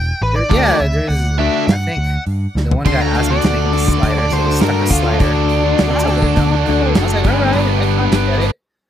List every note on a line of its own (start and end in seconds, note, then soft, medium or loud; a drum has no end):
0.00 0.12 E1 medium
0.00 0.25 G5 loud
0.21 0.41 A1 medium
0.21 0.36 B4 medium
0.36 0.77 D5 medium
0.50 0.70 D2 loud
0.50 0.74 D3 medium
0.50 0.74 A3 medium
0.50 0.74 D4 loud
0.50 0.75 F#4 medium
0.50 kick loud
0.50 open hi-hat soft
0.80 0.99 D2 medium
0.80 1.08 E5 medium
1.09 1.48 D2 medium
1.09 1.37 F#5 loud
1.09 open hi-hat soft
1.39 1.63 D3 medium
1.39 1.63 A3 medium
1.39 1.63 D4 medium
1.39 1.63 F#4 loud
1.39 1.67 E5 medium
1.67 1.87 G2 medium
1.67 2.22 F#5 medium
1.67 snare loud
1.67 open hi-hat medium
1.97 2.16 D2 medium
2.27 2.46 G2 medium
2.27 open hi-hat soft
2.55 2.75 D2 medium
2.55 snare medium
2.71 floor tom medium
2.85 3.38 D2 medium
2.85 3.43 D3 medium
2.85 3.31 D4 medium
2.85 3.30 F#4 medium
2.85 3.29 A4 medium
2.85 3.01 C6 medium
2.85 kick medium
2.85 crash loud
3.01 3.15 A#5 medium
3.15 3.30 F5 medium
3.15 open hi-hat medium
3.29 3.45 D4 medium
3.29 3.45 F#4 medium
3.29 3.46 A4 medium
3.29 4.15 D5 medium
3.44 3.97 D2 medium
3.44 3.71 D3 medium
3.44 3.73 D4 medium
3.44 3.73 F#4 medium
3.44 3.74 A4 medium
3.44 snare loud
3.44 open hi-hat medium
3.72 4.17 D3 medium
3.72 3.88 D4 medium
3.72 3.86 F#4 medium
3.72 3.87 A4 medium
3.72 open hi-hat medium
3.76 4.61 D3 medium
3.88 muted overdriven electric guitar stroke soft
3.88 kick medium
4.03 4.29 D2 medium
4.03 kick medium
4.03 open hi-hat medium
4.17 4.33 D5 medium
4.17 muted overdriven electric guitar stroke soft
4.31 4.58 D2 medium
4.31 4.59 D3 medium
4.31 4.48 D4 medium
4.31 4.46 F#4 medium
4.31 4.45 A4 medium
4.31 4.61 C5 medium
4.31 open hi-hat medium
4.46 4.61 D4 medium
4.46 4.61 F#4 medium
4.46 4.62 A4 medium
4.60 4.88 G2 medium
4.60 4.88 D3 medium
4.60 4.90 D4 medium
4.60 4.90 F#4 medium
4.60 4.91 A4 medium
4.60 4.90 A#4 medium
4.60 snare loud
4.60 open hi-hat medium
4.89 5.17 D2 medium
4.89 5.18 D3 medium
4.89 5.07 D4 medium
4.89 5.19 F4 medium
4.89 5.05 F#4 medium
4.89 5.04 A4 medium
4.89 kick medium
4.89 open hi-hat medium
5.05 5.21 D4 medium
5.05 5.21 F#4 medium
5.05 5.21 A4 medium
5.20 5.73 D2 medium
5.20 5.76 D3 medium
5.20 6.92 D4 medium
5.20 5.66 D4 medium
5.20 5.63 F#4 medium
5.20 5.62 A4 medium
5.20 kick loud
5.20 open hi-hat medium
5.49 open hi-hat medium
5.64 5.78 D4 medium
5.64 5.79 F#4 medium
5.64 5.79 A4 medium
5.78 6.32 D2 medium
5.78 6.07 D3 medium
5.78 6.09 D4 medium
5.78 6.09 F#4 medium
5.78 6.10 A4 medium
5.78 snare loud
5.78 open hi-hat medium
6.07 6.52 D3 medium
6.07 6.24 D4 medium
6.07 6.23 F#4 medium
6.07 6.22 A4 medium
6.07 open hi-hat medium
6.22 muted overdriven electric guitar stroke medium
6.22 kick medium
6.36 6.63 D2 medium
6.36 kick loud
6.36 open hi-hat medium
6.54 muted overdriven electric guitar stroke soft
6.66 6.94 D2 medium
6.66 6.96 D3 medium
6.66 6.84 D4 medium
6.66 6.83 F#4 medium
6.66 open hi-hat medium
6.70 6.82 A4 medium
6.83 6.98 D4 medium
6.83 6.98 F#4 medium
6.83 6.99 A4 medium
6.95 7.22 F#1 medium
6.95 7.24 D3 loud
6.95 7.27 D4 medium
6.95 snare loud
6.95 open hi-hat medium
7.00 7.25 F#4 loud
7.00 7.26 A4 loud
7.24 7.51 G1 medium
7.24 7.54 G3 medium
7.24 7.43 D4 medium
7.24 kick loud
7.24 open hi-hat medium
7.29 7.42 B3 medium
7.29 7.40 B4 loud
7.40 7.56 B3 medium
7.40 7.55 D4 medium
7.40 7.56 B4 medium
7.53 8.07 G1 medium
7.53 8.13 G3 medium
7.53 7.99 B3 medium
7.53 8.00 D4 medium
7.53 7.97 B4 loud
7.53 open hi-hat medium
7.83 open hi-hat medium
7.97 8.15 B3 medium
7.97 8.13 D4 medium
7.97 8.15 B4 medium
8.12 8.52 G1 medium
8.12 8.41 G3 medium
8.12 8.43 B3 loud
8.12 8.42 D4 loud
8.12 snare loud
8.12 open hi-hat medium
8.16 8.44 B4 loud
8.42 8.52 G3 medium
8.42 8.52 B3 medium
8.42 8.52 D4 medium
8.42 8.52 B4 medium
8.42 open hi-hat medium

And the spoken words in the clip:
There's yeah. There's I think the one guy asked me to make him a slider, so they stuck a slider on top of the Yes. I was like, Yeah, all yeah. I kind of get it,